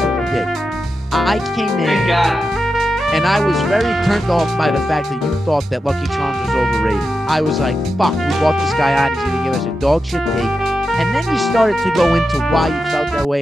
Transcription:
Already playing: upright bass C2, trumpet G4
0.00 grand piano C4 F4 A#4 D5
0.19 trumpet F4
0.26 upright bass G#1, open hi-hat
0.46 trumpet F4
0.55 trumpet D#4, closed hi-hat
0.72 upright bass G1, open hi-hat
0.83 upright bass C2, open hi-hat
1.11 grand piano A#3 D#4 G#4 C5, trumpet F4, closed hi-hat
1.28 open hi-hat
1.39 upright bass G1, trumpet G4, open hi-hat
1.57 trumpet G4
1.67 grand piano A#3 E4 A4 C5, closed hi-hat
1.84 trumpet A#4, open hi-hat
1.96 upright bass A#1, open hi-hat
2.16 trumpet A#4
2.24 trumpet G4, closed hi-hat
2.33 upright bass A1
2.41 upright bass G#1, open hi-hat
2.52 upright bass G1, open hi-hat
2.57 trumpet A#4
2.74 trumpet A#4
2.80 closed hi-hat
2.97 trumpet D5, open hi-hat
3.08 upright bass D2, open hi-hat
3.28 trumpet D5
3.36 trumpet D4, closed hi-hat
3.53 grand piano G3 C4 F4 A4, open hi-hat
3.63 upright bass G1, trumpet F4, open hi-hat
3.81 trumpet F4, kick, ride
3.92 upright bass F1
4.02 snare
4.09 snare, open hi-hat
4.20 upright bass A#1, trumpet G4, open hi-hat
4.38 snare
4.48 closed hi-hat
4.65 grand piano G3 C4 F4 A4
4.76 upright bass D2, open hi-hat
5.04 closed hi-hat
5.21 grand piano A3 D4 G4 A#4, open hi-hat
5.32 upright bass G2, open hi-hat
5.60 upright bass G2, closed hi-hat
5.88 upright bass F2, trumpet F4, open hi-hat
6.05 trumpet G4, kick, ride
6.25 upright bass G2
6.34 upright bass E2, open hi-hat
6.44 upright bass C2, trumpet A#4, open hi-hat
6.73 closed hi-hat
6.90 trumpet G#4, open hi-hat
7.01 upright bass G#1, open hi-hat
7.05 trumpet G4
7.28 upright bass G1, closed hi-hat
7.45 grand piano F3 A#3 D#4 G4, open hi-hat
7.57 upright bass C2, open hi-hat
7.85 upright bass F#2, closed hi-hat
8.02 grand piano F3 A#3 D#4 G4, snare
8.13 upright bass F2, open hi-hat
8.17 trumpet F4
8.30 trumpet G4, snare, ride
8.58 snare, open hi-hat
8.69 upright bass C2, trumpet A#4, open hi-hat
8.97 upright bass D#2, closed hi-hat
9.14 trumpet G#4, open hi-hat
9.25 upright bass F2, trumpet G4, open hi-hat
9.52 grand piano D#3 G#3 D4 F4, closed hi-hat
9.70 upright bass D#2
9.80 upright bass C2, open hi-hat
10.09 closed hi-hat
10.13 trumpet F4
10.25 upright bass G#1, grand piano A3 D4 G4 A#4, open hi-hat
10.37 upright bass G1, open hi-hat
10.41 trumpet G4
10.59 trumpet G4
10.66 closed hi-hat
10.83 open hi-hat
10.88 trumpet A#4
10.94 upright bass A#1, open hi-hat
11.15 trumpet A#4
11.22 closed hi-hat
11.27 trumpet G4
11.39 grand piano F3 A#3 E4 G4
11.49 upright bass G1, open hi-hat
11.55 trumpet A#4
11.71 trumpet A#4
11.77 closed hi-hat
11.94 upright bass F1, snare, ride
11.98 trumpet D5
12.05 upright bass A#1
12.28 trumpet D5
12.34 closed hi-hat
12.39 trumpet D4
12.51 grand piano G3 C4 F4 A4
12.62 upright bass D2, open hi-hat
12.67 trumpet F4
12.84 trumpet F4
12.90 closed hi-hat
13.07 upright bass D2, open hi-hat
13.11 trumpet E4
13.18 upright bass A#1, open hi-hat

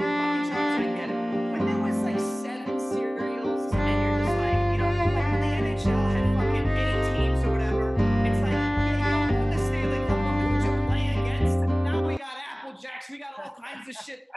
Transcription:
0.00 nylon-string guitar F3 A#3 D4 G4, cello D4
0.51 nylon-string guitar F3 A#3 D4, cello D4
0.55 nylon-string guitar G4
0.77 cello A#3, nylon-string guitar A#3 D4 G4
0.81 nylon-string guitar F3
1.00 cello C4
1.04 nylon-string guitar F3 A#3 D4, cello A#3
1.09 nylon-string guitar G4
1.32 nylon-string guitar F3 A#3 D4 G4
1.58 nylon-string guitar G2 F3 C4 D4 G4, cello A3
2.12 nylon-string guitar A#3 C4 D4 G4
2.66 nylon-string guitar A#3 C4 D4 G4
2.91 nylon-string guitar A#3 C4 D4 G4
3.19 nylon-string guitar A#3 C4 D4 G4
3.44 nylon-string guitar A#3 C4 D4 G4
3.71 fingered electric bass G1, nylon-string guitar G2 F3 G3 A#3 D4 G4, cello D4
4.24 nylon-string guitar F3 A#3 D4 G4, cello F4
4.52 fingered electric bass G1
4.78 nylon-string guitar F3 A#3 D4 G4, cello F4
5.04 fingered electric bass G1, nylon-string guitar F3 A#3 D4 G4
5.19 cello D4
5.31 nylon-string guitar F3 A#3 D4 G4
5.58 nylon-string guitar F3 A#3 D4 G4, cello A#3
5.84 fingered electric bass G1, nylon-string guitar G2 G3 C4 F4 G4 A4, cello C4
6.24 fingered electric bass G1
6.38 nylon-string guitar C4 F4 G4 A4, cello D4
6.64 fingered electric bass G1, cello D#4
6.91 nylon-string guitar C4 F4 G4 A4
7.17 fingered electric bass C2, nylon-string guitar C4 F4 G4 A4
7.44 nylon-string guitar C4 F4 G4 A4
7.71 nylon-string guitar C4 F4 G4 A4
7.96 fingered electric bass G1, nylon-string guitar G2 F3 G3 A#3 D4 G4, cello A#3
8.49 nylon-string guitar F3 A#3 D4 G4, cello D4
8.77 fingered electric bass G1
9.01 nylon-string guitar F3 A#3 D4 G4, cello D4
9.29 fingered electric bass G1, nylon-string guitar F3 A#3 D4 G4, cello A#3
9.54 nylon-string guitar F3 A#3 D4 G4, cello C4
9.82 nylon-string guitar F3 A#3 D4 G4
10.08 fingered electric bass G1, nylon-string guitar G2 F3 A#3 C4 D4 G4, cello D4
10.49 fingered electric bass G1
10.62 nylon-string guitar A#3 C4 D4 G4
10.88 fingered electric bass G1
11.14 nylon-string guitar A#3 C4 D4 G4
11.41 fingered electric bass F2, nylon-string guitar A#3 C4 D4 G4
11.67 nylon-string guitar A#3 C4 D4 G4
11.93 nylon-string guitar A#3 C4 D4 G4

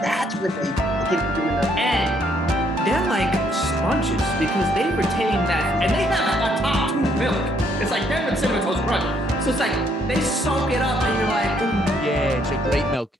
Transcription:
Already playing: clean electric guitar D3 F3 A3 D4, analog synth lead F5
0.06 snare
0.20 clean electric guitar D3 A3 D4
0.34 snare
0.48 clean electric guitar A3, snare
0.63 snare
0.77 fingered electric bass G1, clean electric guitar G2 D3 F3 A#3 D4 G4, analog synth lead E5, glockenspiel A#5, kick, clap, ride
1.05 clean electric guitar G2 D3 F3 A#3 D4 G4, analog synth lead F5, glockenspiel D6, ride
1.19 fingered electric bass G1, clap
1.34 glockenspiel D6, clap, ride
1.38 analog synth lead F5
1.50 fingered electric bass F1
1.61 clean electric guitar G2 D3 F3 A#3 D4 G4, glockenspiel F6, snare, clap, ride
1.68 analog synth lead A5
1.89 fingered electric bass C2, clean electric guitar G2 D3 F3 A#3 D4 G4, glockenspiel E6, ride
1.94 analog synth lead G5
2.07 clap
2.19 fingered electric bass E2, clean electric guitar G2 D3 F3 A#3 D4 G4, analog synth lead F5, glockenspiel D6, ride
2.47 fingered electric bass A1, clean electric guitar A2 E3 G3 C4 E4 G4, analog synth lead G5, kick, clap, ride
2.52 glockenspiel E6
2.76 clean electric guitar A2 E3 G3 C4 E4 G4, analog synth lead A5, ride
2.80 glockenspiel F6
2.91 fingered electric bass A1, clap
3.04 analog synth lead G5, clap, ride
3.08 glockenspiel E6
3.19 fingered electric bass G1
3.31 clean electric guitar A2 E3 G3 C4 E4 G4, snare, clap, ride
3.36 analog synth lead E5, glockenspiel C6
3.61 fingered electric bass D2, clean electric guitar A2 E3 G3 C4 E4 G4, ride
3.77 clap
3.89 fingered electric bass A1, clean electric guitar A2 E3 G3 C4 E4 G4, ride
4.15 fingered electric bass G1, clean electric guitar G2 D3 F3 A#3 D4 G4, clap
4.19 analog synth lead G5, glockenspiel D6, kick, crash
4.45 clean electric guitar G2 D3 F3 A#3 D4 G4, ride
4.61 fingered electric bass G1, clap
4.75 clap, ride
4.90 fingered electric bass F1
5.01 clean electric guitar G2 D3 F3 A#3 D4 G4, glockenspiel D6, snare, clap, ride
5.06 analog synth lead G5
5.30 fingered electric bass C2, clean electric guitar G2 D3 F3 A#3 D4 G4, glockenspiel D6, ride
5.35 analog synth lead F5
5.47 clap
5.59 fingered electric bass G1, clean electric guitar G2 D3 F3 A#3 D4 G4, ride
5.88 fingered electric bass A1, clean electric guitar A2 E3 G3 C4 E4 G4, analog synth lead E5, glockenspiel C6, kick, clap, ride
6.16 clean electric guitar A2 E3 G3 C4 E4 G4, ride
6.32 fingered electric bass A1, clap
6.45 clap, ride
6.59 fingered electric bass G1, clap
6.73 clean electric guitar A2 E3 G3 C4 E4 G4, kick, snare, clap
7.02 fingered electric bass D2, clean electric guitar A2 E3 G3 C4 E4 G4, snare
7.17 snare, clap
7.30 fingered electric bass A1, clean electric guitar A2 E3 G3 C4 E4 G4, snare, clap
7.59 fingered electric bass G1, clean electric guitar G2 D3 F3 A#3 D4 F4 G4, kick, clap, crash, splash
7.87 clean electric guitar G2 D3 F3 A#3 D4 F4 G4, ride
8.02 fingered electric bass G1, clap
8.16 clap, ride
8.31 fingered electric bass F1
8.44 clean electric guitar G2 D3 F3 A#3 D4 F4 G4, snare, clap, ride
8.72 fingered electric bass C2, clean electric guitar G2 D3 F3 A#3 D4 F4 G4, ride
8.89 clap
9.00 fingered electric bass G#1, clean electric guitar G2 D3 F3 A#3 D4 G4, ride
9.04 clean electric guitar F4
9.29 fingered electric bass A1, clean electric guitar A2 E3 G3 C4 E4 G4, kick, clap, ride
9.57 clean electric guitar A2 E3 G3 C4 G4, ride
9.61 clean electric guitar E4
9.72 fingered electric bass A1, clap
9.86 clap, ride
10.00 fingered electric bass G1
10.14 clean electric guitar A2 E3 G3 C4 E4 G4, snare, clap, ride
10.43 fingered electric bass D2, clean electric guitar A2 E3 G3 C4 E4 G4, ride
10.59 clap
10.72 fingered electric bass A1, clean electric guitar A2 E3 G3 C4 E4 G4, ride
11.00 fingered electric bass G1, clean electric guitar G2 D3 F3 A#3 D4 G4, analog synth lead G5, glockenspiel D6, kick, clap, crash
11.29 clean electric guitar G2 D3 F3 A#3 D4 G4, analog synth lead F5, glockenspiel D6, ride
11.44 fingered electric bass G1, clap
11.57 analog synth lead G5, glockenspiel E6, clap, ride
11.72 fingered electric bass F1
11.85 clean electric guitar G2 D3 F3 A#3 D4 G4, analog synth lead E5, glockenspiel A#5, snare, clap, ride
12.13 fingered electric bass C2, clean electric guitar G2 D3 F3 A#3 D4 G4, ride
12.27 analog synth lead D5, clap
12.42 fingered electric bass G1, clean electric guitar G2 D3 F3 A#3 D4 G4, ride
12.64 analog synth lead C5, glockenspiel A5
12.71 fingered electric bass G1, clean electric guitar G2 D3 F3 A#3 D4 G4, analog synth lead D5, glockenspiel A#5, kick, clap, ride
12.86 clap

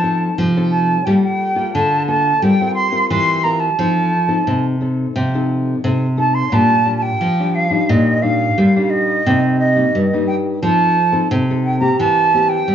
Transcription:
Already playing: nylon-string guitar F3, flute A5
0.03 nylon-string guitar C4 D#4 A4
0.38 nylon-string guitar C3 F3
0.56 nylon-string guitar C4 D#4 A4
0.70 flute A5
1.05 nylon-string guitar G3 A#3 F4 A4, flute G5
1.23 flute G5
1.55 nylon-string guitar A#3 F4 A4
1.74 nylon-string guitar D3, flute A5
2.07 nylon-string guitar A#3 F4 A4, flute A5
2.42 nylon-string guitar G3 C4 F4 A#4, flute G5
2.61 nylon-string guitar C4 F4 A#4
2.74 flute C6
2.92 nylon-string guitar C4 F4 A#4
3.10 nylon-string guitar E3 G3, flute C6
3.44 nylon-string guitar C4 F4 A#4, flute A#5
3.60 flute A5
3.79 nylon-string guitar F3 C4 D#4 A4
4.28 nylon-string guitar C4 D#4 A4
4.47 nylon-string guitar C3
4.81 nylon-string guitar C4 D#4 A4
5.16 nylon-string guitar C3 F3
5.34 nylon-string guitar C4 D#4 A4
5.84 nylon-string guitar C3 C4 D#4 A4
6.17 nylon-string guitar C4 D#4 A4, flute A5
6.34 flute C6
6.52 nylon-string guitar A#2 G3 D4 F4, flute A5
6.85 nylon-string guitar G3 D4 F4
6.97 flute A5
7.02 flute G5
7.21 nylon-string guitar F3
7.39 nylon-string guitar G3 D4 F4
7.55 flute F5
7.70 nylon-string guitar G3 D4 D#4
7.90 nylon-string guitar A#2, flute D#5
8.22 nylon-string guitar G3 D4 D#4, flute F5
8.58 nylon-string guitar A#2 G3
8.76 nylon-string guitar G3 D4 D#4
8.90 flute D#5
9.27 nylon-string guitar C3 G3 A#3 D#4
9.59 flute D#5
9.75 nylon-string guitar G3 A#3 D#4
9.95 nylon-string guitar G2 G3
10.13 nylon-string guitar G3 A#3 D#4
10.27 flute G5
10.63 nylon-string guitar F3 C4 D#4 A4, flute A5
11.12 nylon-string guitar C4 D#4 A4
11.32 nylon-string guitar C3
11.50 nylon-string guitar C4 D#4 A4
11.64 flute G5
11.80 nylon-string guitar A#3 C4 G4, flute A#5
11.99 nylon-string guitar E3, flute A5
12.34 nylon-string guitar A#3 C4 G4
12.49 flute G5
12.68 nylon-string guitar E3 G3

